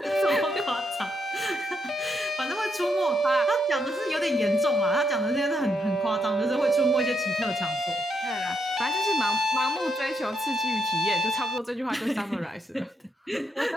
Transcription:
0, 0, Header, 1, 2, 480
1, 0, Start_track
1, 0, Tempo, 956938
1, 23, Time_signature, 3, 2, 24, 8
1, 502, Tempo, 910470
1, 2422, Tempo, 956938
1, 3382, Tempo, 883652
1, 4342, Tempo, 940439
1, 4822, Tempo, 1121495
1, 5302, Tempo, 1260504
1, 5757, End_track
2, 0, Start_track
2, 0, Title_t, "Violin"
2, 0, Program_c, 0, 40
2, 19, Note_on_c, 0, 67, 32
2, 20, Note_on_c, 0, 74, 41
2, 249, Note_off_c, 0, 67, 0
2, 249, Note_off_c, 0, 74, 0
2, 267, Note_on_c, 0, 77, 43
2, 496, Note_off_c, 0, 77, 0
2, 496, Note_on_c, 0, 79, 42
2, 972, Note_on_c, 0, 75, 46
2, 976, Note_off_c, 0, 79, 0
2, 1466, Note_on_c, 0, 74, 40
2, 1469, Note_off_c, 0, 75, 0
2, 1945, Note_on_c, 0, 72, 47
2, 1950, Note_off_c, 0, 74, 0
2, 2185, Note_off_c, 0, 72, 0
2, 2188, Note_on_c, 0, 74, 46
2, 2896, Note_off_c, 0, 74, 0
2, 2910, Note_on_c, 0, 55, 42
2, 3371, Note_off_c, 0, 55, 0
2, 3379, Note_on_c, 0, 74, 53
2, 3617, Note_on_c, 0, 75, 52
2, 3622, Note_off_c, 0, 74, 0
2, 3854, Note_on_c, 0, 77, 57
2, 3860, Note_off_c, 0, 75, 0
2, 4215, Note_off_c, 0, 77, 0
2, 4221, Note_on_c, 0, 79, 55
2, 4330, Note_on_c, 0, 78, 64
2, 4342, Note_off_c, 0, 79, 0
2, 4568, Note_on_c, 0, 81, 71
2, 4571, Note_off_c, 0, 78, 0
2, 5049, Note_off_c, 0, 81, 0
2, 5049, Note_on_c, 0, 72, 50
2, 5294, Note_off_c, 0, 72, 0
2, 5298, Note_on_c, 0, 81, 64
2, 5757, Note_off_c, 0, 81, 0
2, 5757, End_track
0, 0, End_of_file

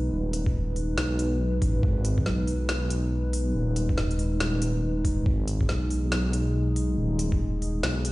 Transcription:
0, 0, Header, 1, 4, 480
1, 0, Start_track
1, 0, Key_signature, 5, "minor"
1, 0, Tempo, 428571
1, 132, Time_signature, 4, 2, 24, 8
1, 9091, End_track
2, 0, Start_track
2, 0, Title_t, "Analog synth pad"
2, 0, Program_c, 0, 89
2, 0, Note_on_c, 0, 56, 80
2, 0, Note_on_c, 0, 63, 73
2, 0, Note_on_c, 0, 71, 93
2, 5878, Note_off_c, 0, 71, 0
2, 5891, Note_on_c, 0, 68, 89
2, 9091, Note_off_c, 0, 56, 0
2, 9091, Note_off_c, 0, 63, 0
2, 9091, Note_off_c, 0, 68, 0
2, 9091, End_track
3, 0, Start_track
3, 0, Title_t, "Detuned saw bass"
3, 0, Program_c, 1, 39
3, 0, Note_on_c, 1, 35, 91
3, 118, Note_off_c, 1, 35, 0
3, 133, Note_on_c, 1, 27, 100
3, 1078, Note_off_c, 1, 27, 0
3, 1093, Note_on_c, 1, 35, 99
3, 1798, Note_off_c, 1, 35, 0
3, 1812, Note_on_c, 1, 33, 103
3, 2037, Note_off_c, 1, 33, 0
3, 2053, Note_on_c, 1, 32, 100
3, 2518, Note_off_c, 1, 32, 0
3, 2532, Note_on_c, 1, 35, 95
3, 3957, Note_off_c, 1, 35, 0
3, 3972, Note_on_c, 1, 27, 100
3, 4917, Note_off_c, 1, 27, 0
3, 4934, Note_on_c, 1, 27, 96
3, 5878, Note_off_c, 1, 27, 0
3, 5892, Note_on_c, 1, 32, 100
3, 6357, Note_off_c, 1, 32, 0
3, 6373, Note_on_c, 1, 35, 96
3, 7798, Note_off_c, 1, 35, 0
3, 7814, Note_on_c, 1, 27, 99
3, 8758, Note_off_c, 1, 27, 0
3, 8773, Note_on_c, 1, 35, 96
3, 9091, Note_off_c, 1, 35, 0
3, 9091, End_track
4, 0, Start_track
4, 0, Title_t, "Drums"
4, 373, Note_on_c, 9, 42, 77
4, 485, Note_off_c, 9, 42, 0
4, 520, Note_on_c, 9, 36, 62
4, 632, Note_off_c, 9, 36, 0
4, 853, Note_on_c, 9, 46, 58
4, 965, Note_off_c, 9, 46, 0
4, 1093, Note_on_c, 9, 38, 116
4, 1205, Note_off_c, 9, 38, 0
4, 1333, Note_on_c, 9, 42, 76
4, 1445, Note_off_c, 9, 42, 0
4, 1812, Note_on_c, 9, 36, 62
4, 1813, Note_on_c, 9, 46, 95
4, 1924, Note_off_c, 9, 36, 0
4, 1925, Note_off_c, 9, 46, 0
4, 2052, Note_on_c, 9, 36, 117
4, 2164, Note_off_c, 9, 36, 0
4, 2292, Note_on_c, 9, 42, 79
4, 2404, Note_off_c, 9, 42, 0
4, 2439, Note_on_c, 9, 36, 61
4, 2532, Note_on_c, 9, 38, 59
4, 2551, Note_off_c, 9, 36, 0
4, 2644, Note_off_c, 9, 38, 0
4, 2772, Note_on_c, 9, 46, 63
4, 2884, Note_off_c, 9, 46, 0
4, 3012, Note_on_c, 9, 38, 116
4, 3124, Note_off_c, 9, 38, 0
4, 3253, Note_on_c, 9, 42, 82
4, 3365, Note_off_c, 9, 42, 0
4, 3733, Note_on_c, 9, 46, 100
4, 3845, Note_off_c, 9, 46, 0
4, 4213, Note_on_c, 9, 42, 82
4, 4325, Note_off_c, 9, 42, 0
4, 4359, Note_on_c, 9, 36, 59
4, 4453, Note_on_c, 9, 38, 61
4, 4471, Note_off_c, 9, 36, 0
4, 4565, Note_off_c, 9, 38, 0
4, 4600, Note_on_c, 9, 42, 39
4, 4693, Note_on_c, 9, 46, 64
4, 4712, Note_off_c, 9, 42, 0
4, 4805, Note_off_c, 9, 46, 0
4, 4933, Note_on_c, 9, 38, 120
4, 5045, Note_off_c, 9, 38, 0
4, 5171, Note_on_c, 9, 42, 82
4, 5283, Note_off_c, 9, 42, 0
4, 5652, Note_on_c, 9, 36, 60
4, 5653, Note_on_c, 9, 46, 98
4, 5764, Note_off_c, 9, 36, 0
4, 5765, Note_off_c, 9, 46, 0
4, 5892, Note_on_c, 9, 36, 116
4, 6004, Note_off_c, 9, 36, 0
4, 6133, Note_on_c, 9, 42, 84
4, 6245, Note_off_c, 9, 42, 0
4, 6280, Note_on_c, 9, 36, 65
4, 6373, Note_on_c, 9, 38, 62
4, 6392, Note_off_c, 9, 36, 0
4, 6485, Note_off_c, 9, 38, 0
4, 6614, Note_on_c, 9, 46, 65
4, 6726, Note_off_c, 9, 46, 0
4, 6853, Note_on_c, 9, 38, 120
4, 6965, Note_off_c, 9, 38, 0
4, 7093, Note_on_c, 9, 42, 85
4, 7205, Note_off_c, 9, 42, 0
4, 7573, Note_on_c, 9, 46, 104
4, 7685, Note_off_c, 9, 46, 0
4, 8054, Note_on_c, 9, 42, 82
4, 8166, Note_off_c, 9, 42, 0
4, 8200, Note_on_c, 9, 36, 66
4, 8312, Note_off_c, 9, 36, 0
4, 8535, Note_on_c, 9, 46, 59
4, 8647, Note_off_c, 9, 46, 0
4, 8774, Note_on_c, 9, 38, 127
4, 8886, Note_off_c, 9, 38, 0
4, 9014, Note_on_c, 9, 42, 83
4, 9091, Note_off_c, 9, 42, 0
4, 9091, End_track
0, 0, End_of_file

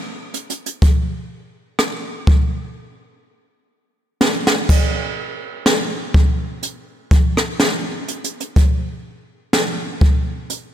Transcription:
0, 0, Header, 1, 2, 480
1, 0, Start_track
1, 0, Tempo, 967742
1, 407, Time_signature, 4, 2, 24, 8
1, 5323, End_track
2, 0, Start_track
2, 0, Title_t, "Drums"
2, 168, Note_on_c, 9, 42, 62
2, 217, Note_off_c, 9, 42, 0
2, 247, Note_on_c, 9, 42, 63
2, 297, Note_off_c, 9, 42, 0
2, 328, Note_on_c, 9, 42, 60
2, 377, Note_off_c, 9, 42, 0
2, 407, Note_on_c, 9, 36, 105
2, 407, Note_on_c, 9, 42, 73
2, 457, Note_off_c, 9, 36, 0
2, 457, Note_off_c, 9, 42, 0
2, 887, Note_on_c, 9, 37, 120
2, 887, Note_on_c, 9, 42, 69
2, 937, Note_off_c, 9, 37, 0
2, 937, Note_off_c, 9, 42, 0
2, 1127, Note_on_c, 9, 36, 105
2, 1177, Note_off_c, 9, 36, 0
2, 2088, Note_on_c, 9, 38, 110
2, 2137, Note_off_c, 9, 38, 0
2, 2217, Note_on_c, 9, 38, 97
2, 2266, Note_off_c, 9, 38, 0
2, 2327, Note_on_c, 9, 36, 105
2, 2327, Note_on_c, 9, 49, 98
2, 2376, Note_off_c, 9, 49, 0
2, 2377, Note_off_c, 9, 36, 0
2, 2807, Note_on_c, 9, 38, 123
2, 2807, Note_on_c, 9, 42, 75
2, 2856, Note_off_c, 9, 38, 0
2, 2856, Note_off_c, 9, 42, 0
2, 3047, Note_on_c, 9, 36, 105
2, 3097, Note_off_c, 9, 36, 0
2, 3287, Note_on_c, 9, 42, 72
2, 3336, Note_off_c, 9, 42, 0
2, 3527, Note_on_c, 9, 36, 99
2, 3528, Note_on_c, 9, 42, 67
2, 3577, Note_off_c, 9, 36, 0
2, 3577, Note_off_c, 9, 42, 0
2, 3657, Note_on_c, 9, 37, 87
2, 3707, Note_off_c, 9, 37, 0
2, 3768, Note_on_c, 9, 38, 100
2, 3768, Note_on_c, 9, 42, 54
2, 3817, Note_off_c, 9, 38, 0
2, 3818, Note_off_c, 9, 42, 0
2, 4009, Note_on_c, 9, 42, 64
2, 4058, Note_off_c, 9, 42, 0
2, 4088, Note_on_c, 9, 42, 62
2, 4138, Note_off_c, 9, 42, 0
2, 4168, Note_on_c, 9, 42, 61
2, 4218, Note_off_c, 9, 42, 0
2, 4247, Note_on_c, 9, 36, 105
2, 4248, Note_on_c, 9, 42, 74
2, 4297, Note_off_c, 9, 36, 0
2, 4297, Note_off_c, 9, 42, 0
2, 4728, Note_on_c, 9, 38, 118
2, 4728, Note_on_c, 9, 42, 70
2, 4777, Note_off_c, 9, 38, 0
2, 4777, Note_off_c, 9, 42, 0
2, 4967, Note_on_c, 9, 36, 108
2, 5016, Note_off_c, 9, 36, 0
2, 5207, Note_on_c, 9, 42, 74
2, 5257, Note_off_c, 9, 42, 0
2, 5323, End_track
0, 0, End_of_file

